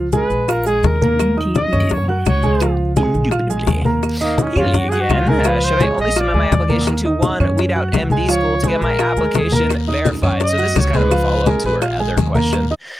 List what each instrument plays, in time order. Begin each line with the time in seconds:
Already playing: upright bass C#2
0.12 grand piano G#3 G#4 G#5, trumpet B4, high bongo, high conga, maracas
0.30 upright bass A#1, high bongo, high conga, maracas
0.48 grand piano F4 F5 F6, trumpet A#4, high bongo, high conga, claves, maracas
0.66 grand piano G#3 G#4 G#5, trumpet G#4, high bongo, high conga, maracas
0.83 upright bass D#2, trumpet A#4, high bongo, low bongo, high conga, maracas
1.01 grand piano A#3 A#4 A#5, high bongo, high conga, maracas
1.19 high bongo, claves, maracas
1.37 grand piano D#4 D#5 D#6, high bongo, high conga
1.55 trumpet D#5, high bongo, high conga, maracas
1.72 upright bass F#2, grand piano C#4 C#5 C#6, high bongo, high conga, low conga, claves, maracas
1.89 trumpet C#5, high bongo, high conga, low conga, maracas
2.08 grand piano F#4 F#5 F#6, trumpet A#4, high bongo, high conga
2.25 upright bass C#2, trumpet C#5, high bongo, low bongo, high conga, claves, maracas
2.43 grand piano G#3 G#4 G#5, high conga, maracas
2.61 grand piano F3 F4 F5, high bongo, high conga, claves, maracas
2.79 high conga
2.96 grand piano G#3 G#4 G#5, high bongo, high conga, maracas
3.14 upright bass A#1, high bongo, high conga, maracas
3.31 grand piano F4 F5 F6, high bongo, high conga, claves, maracas
3.49 grand piano G#3 G#4 G#5, high bongo, high conga, maracas
3.67 upright bass D#2, high bongo, low bongo, high conga, maracas
3.85 grand piano A#3 A#4 A#5, high bongo, high conga, maracas
4.03 high bongo, high conga, claves, maracas
4.21 trumpet A#3, grand piano D#4 D#5 D#6, high bongo, high conga, maracas
4.38 high bongo, high conga, maracas
4.42 trumpet C#4
4.56 upright bass F#2, grand piano C#4 C#5 C#6, trumpet F4, high bongo, high conga, low conga, claves, maracas
4.74 trumpet F#4, high bongo, high conga, low conga, maracas
4.89 grand piano F#4 F#5 F#6, trumpet G#4, high bongo, high conga, maracas
5.01 trumpet F#4
5.09 upright bass C#2, trumpet F4, high bongo, low bongo, high conga, claves, maracas
5.26 grand piano G#3 G#4 G#5, trumpet A#4, high conga, maracas
5.44 grand piano F3 F4 F5, high bongo, high conga, claves, maracas
5.48 trumpet B4
5.63 trumpet C5, high conga
5.80 grand piano G#3 G#4 G#5, trumpet C#5, high bongo, high conga, maracas
5.98 upright bass A#1, trumpet D#5, high bongo, high conga, maracas
6.16 grand piano F4 F5 F6, high bongo, high conga, claves, maracas
6.20 trumpet D5
6.34 upright bass D2, grand piano G#3 G#4 G#5, high bongo, high conga
6.51 upright bass D#2, high bongo, low bongo, high conga, maracas
6.69 grand piano A#3 A#4 A#5, high bongo, high conga, maracas
6.87 high bongo, high conga, claves, maracas
7.05 grand piano D#4 D#5 D#6, high bongo, high conga
7.22 high bongo, high conga, maracas
7.40 upright bass F#2, grand piano C#4 C#5 C#6, high bongo, high conga, low conga, claves, maracas
7.58 high bongo, high conga, maracas
7.75 grand piano F#4 F#5 F#6, high bongo, high conga
7.93 upright bass C#2, high bongo, low bongo, high conga, claves, maracas
8.10 grand piano G#3 G#4 G#5, high conga, maracas
8.28 grand piano F3 F4 F5, trumpet C#5, high bongo, high conga, claves, maracas
8.46 high conga
8.63 grand piano G#3 G#4 G#5, trumpet B4, high bongo, high conga, maracas
8.81 upright bass A#1, trumpet A#4, high bongo, high conga, maracas
8.98 grand piano F4 F5 F6, high bongo, high conga, claves, maracas
9.16 upright bass D2, grand piano G#3 G#4 G#5, high bongo, high conga, maracas
9.34 upright bass D#2, high bongo, low bongo, high conga, maracas
9.38 trumpet G#4
9.52 grand piano A#3 A#4 A#5, trumpet A#4, high bongo, high conga, maracas
9.69 high bongo, high conga, long guiro, claves, maracas
9.88 grand piano D#4 D#5 D#6, high bongo, high conga
10.05 high bongo, high conga, short guiro, maracas
10.22 upright bass F#2, grand piano C#4 C#5 C#6, high bongo, high conga, low conga, short guiro, claves, maracas
10.40 trumpet D#5, high bongo, high conga, long guiro, maracas
10.58 grand piano F#4 F#5 F#6, high bongo, high conga, maracas
10.75 upright bass C#2, trumpet C#5, high bongo, low bongo, high conga, short guiro, claves, maracas
10.93 grand piano G#3 G#4 G#5, trumpet B4, high conga, short guiro, maracas
11.11 grand piano F3 F4 F5, high bongo, high conga, long guiro, claves, maracas
11.29 high conga
11.46 grand piano G#3 G#4 G#5, trumpet A#4, high bongo, high conga, short guiro, maracas
11.64 upright bass A#1, trumpet B4, high bongo, high conga, short guiro, maracas
11.82 grand piano F4 F5 F6, high bongo, high conga, long guiro, claves, maracas
11.99 grand piano G#3 G#4 G#5, high bongo, high conga
12.17 upright bass D#2, high bongo, low bongo, high conga, short guiro, maracas
12.35 grand piano A#3 A#4 A#5, high bongo, high conga, short guiro, maracas
12.53 high bongo, high conga, long guiro, claves, maracas
12.71 grand piano D#4 D#5 D#6, high bongo, high conga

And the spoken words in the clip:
Indeed, we do. Indubitably. Healy again. Uh, should I only submit my application to one Weed Out MD school to get my application verified? So this is kind of a follow up to her other question